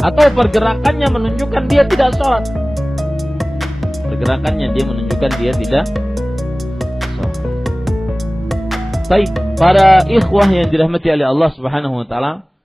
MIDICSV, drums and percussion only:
0, 0, Header, 1, 2, 480
1, 0, Start_track
1, 0, Tempo, 425532
1, 1199, Time_signature, 4, 2, 24, 8
1, 12100, End_track
2, 0, Start_track
2, 0, Title_t, "Drums"
2, 0, Note_on_c, 9, 36, 95
2, 0, Note_on_c, 9, 42, 93
2, 112, Note_off_c, 9, 36, 0
2, 113, Note_off_c, 9, 42, 0
2, 239, Note_on_c, 9, 42, 62
2, 240, Note_on_c, 9, 39, 112
2, 351, Note_off_c, 9, 42, 0
2, 353, Note_off_c, 9, 39, 0
2, 480, Note_on_c, 9, 36, 88
2, 593, Note_off_c, 9, 36, 0
2, 605, Note_on_c, 9, 42, 90
2, 718, Note_off_c, 9, 42, 0
2, 959, Note_on_c, 9, 36, 102
2, 960, Note_on_c, 9, 42, 77
2, 1072, Note_off_c, 9, 36, 0
2, 1072, Note_off_c, 9, 42, 0
2, 1198, Note_on_c, 9, 42, 70
2, 1199, Note_on_c, 9, 36, 114
2, 1311, Note_off_c, 9, 42, 0
2, 1312, Note_off_c, 9, 36, 0
2, 1568, Note_on_c, 9, 42, 78
2, 1680, Note_off_c, 9, 42, 0
2, 1919, Note_on_c, 9, 36, 101
2, 1920, Note_on_c, 9, 42, 96
2, 2032, Note_off_c, 9, 36, 0
2, 2032, Note_off_c, 9, 42, 0
2, 2160, Note_on_c, 9, 39, 110
2, 2273, Note_off_c, 9, 39, 0
2, 2399, Note_on_c, 9, 36, 86
2, 2400, Note_on_c, 9, 42, 83
2, 2512, Note_off_c, 9, 36, 0
2, 2513, Note_off_c, 9, 42, 0
2, 2525, Note_on_c, 9, 42, 94
2, 2638, Note_off_c, 9, 42, 0
2, 2767, Note_on_c, 9, 42, 73
2, 2880, Note_off_c, 9, 42, 0
2, 3120, Note_on_c, 9, 42, 72
2, 3233, Note_off_c, 9, 42, 0
2, 3359, Note_on_c, 9, 42, 76
2, 3472, Note_off_c, 9, 42, 0
2, 3601, Note_on_c, 9, 42, 69
2, 3714, Note_off_c, 9, 42, 0
2, 3839, Note_on_c, 9, 36, 98
2, 3839, Note_on_c, 9, 37, 93
2, 3839, Note_on_c, 9, 42, 95
2, 3951, Note_off_c, 9, 37, 0
2, 3952, Note_off_c, 9, 36, 0
2, 3952, Note_off_c, 9, 42, 0
2, 4079, Note_on_c, 9, 42, 64
2, 4080, Note_on_c, 9, 39, 109
2, 4192, Note_off_c, 9, 42, 0
2, 4193, Note_off_c, 9, 39, 0
2, 4320, Note_on_c, 9, 36, 88
2, 4433, Note_off_c, 9, 36, 0
2, 4444, Note_on_c, 9, 42, 91
2, 4557, Note_off_c, 9, 42, 0
2, 4800, Note_on_c, 9, 36, 101
2, 4800, Note_on_c, 9, 37, 94
2, 4800, Note_on_c, 9, 42, 79
2, 4912, Note_off_c, 9, 36, 0
2, 4913, Note_off_c, 9, 37, 0
2, 4913, Note_off_c, 9, 42, 0
2, 5040, Note_on_c, 9, 36, 112
2, 5040, Note_on_c, 9, 42, 72
2, 5152, Note_off_c, 9, 36, 0
2, 5153, Note_off_c, 9, 42, 0
2, 5407, Note_on_c, 9, 42, 76
2, 5520, Note_off_c, 9, 42, 0
2, 5759, Note_on_c, 9, 36, 101
2, 5759, Note_on_c, 9, 37, 96
2, 5760, Note_on_c, 9, 42, 96
2, 5872, Note_off_c, 9, 36, 0
2, 5872, Note_off_c, 9, 37, 0
2, 5872, Note_off_c, 9, 42, 0
2, 6000, Note_on_c, 9, 39, 108
2, 6113, Note_off_c, 9, 39, 0
2, 6240, Note_on_c, 9, 36, 92
2, 6240, Note_on_c, 9, 42, 84
2, 6352, Note_off_c, 9, 36, 0
2, 6353, Note_off_c, 9, 42, 0
2, 6365, Note_on_c, 9, 42, 92
2, 6477, Note_off_c, 9, 42, 0
2, 6608, Note_on_c, 9, 42, 72
2, 6720, Note_on_c, 9, 37, 95
2, 6721, Note_off_c, 9, 42, 0
2, 6833, Note_off_c, 9, 37, 0
2, 6959, Note_on_c, 9, 42, 73
2, 7072, Note_off_c, 9, 42, 0
2, 7199, Note_on_c, 9, 42, 78
2, 7312, Note_off_c, 9, 42, 0
2, 7442, Note_on_c, 9, 42, 73
2, 7554, Note_off_c, 9, 42, 0
2, 7679, Note_on_c, 9, 36, 101
2, 7679, Note_on_c, 9, 37, 96
2, 7680, Note_on_c, 9, 42, 94
2, 7792, Note_off_c, 9, 36, 0
2, 7792, Note_off_c, 9, 37, 0
2, 7793, Note_off_c, 9, 42, 0
2, 7918, Note_on_c, 9, 42, 64
2, 7919, Note_on_c, 9, 39, 114
2, 8031, Note_off_c, 9, 42, 0
2, 8032, Note_off_c, 9, 39, 0
2, 8159, Note_on_c, 9, 36, 89
2, 8272, Note_off_c, 9, 36, 0
2, 8284, Note_on_c, 9, 42, 91
2, 8397, Note_off_c, 9, 42, 0
2, 8639, Note_on_c, 9, 36, 105
2, 8639, Note_on_c, 9, 37, 96
2, 8640, Note_on_c, 9, 42, 77
2, 8752, Note_off_c, 9, 36, 0
2, 8752, Note_off_c, 9, 37, 0
2, 8752, Note_off_c, 9, 42, 0
2, 8879, Note_on_c, 9, 36, 115
2, 8879, Note_on_c, 9, 42, 73
2, 8992, Note_off_c, 9, 36, 0
2, 8992, Note_off_c, 9, 42, 0
2, 9246, Note_on_c, 9, 42, 78
2, 9359, Note_off_c, 9, 42, 0
2, 9599, Note_on_c, 9, 36, 100
2, 9599, Note_on_c, 9, 37, 99
2, 9599, Note_on_c, 9, 42, 98
2, 9712, Note_off_c, 9, 36, 0
2, 9712, Note_off_c, 9, 37, 0
2, 9712, Note_off_c, 9, 42, 0
2, 9839, Note_on_c, 9, 39, 110
2, 9951, Note_off_c, 9, 39, 0
2, 10079, Note_on_c, 9, 36, 87
2, 10080, Note_on_c, 9, 42, 82
2, 10192, Note_off_c, 9, 36, 0
2, 10192, Note_off_c, 9, 42, 0
2, 10204, Note_on_c, 9, 42, 94
2, 10316, Note_off_c, 9, 42, 0
2, 10447, Note_on_c, 9, 42, 76
2, 10559, Note_off_c, 9, 42, 0
2, 10559, Note_on_c, 9, 37, 100
2, 10672, Note_off_c, 9, 37, 0
2, 10798, Note_on_c, 9, 42, 74
2, 10911, Note_off_c, 9, 42, 0
2, 11038, Note_on_c, 9, 42, 83
2, 11151, Note_off_c, 9, 42, 0
2, 11280, Note_on_c, 9, 42, 73
2, 11393, Note_off_c, 9, 42, 0
2, 11519, Note_on_c, 9, 36, 99
2, 11519, Note_on_c, 9, 37, 102
2, 11519, Note_on_c, 9, 42, 97
2, 11631, Note_off_c, 9, 37, 0
2, 11632, Note_off_c, 9, 36, 0
2, 11632, Note_off_c, 9, 42, 0
2, 11758, Note_on_c, 9, 42, 63
2, 11759, Note_on_c, 9, 39, 111
2, 11871, Note_off_c, 9, 42, 0
2, 11872, Note_off_c, 9, 39, 0
2, 12000, Note_on_c, 9, 36, 92
2, 12100, Note_off_c, 9, 36, 0
2, 12100, End_track
0, 0, End_of_file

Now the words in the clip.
Atau pergerakannya menunjukkan dia tidak sholat. Pergerakannya dia menunjukkan dia tidak sholat. Baik, para ikhwah yang dirahmati oleh Allah Subhanahu wa taala,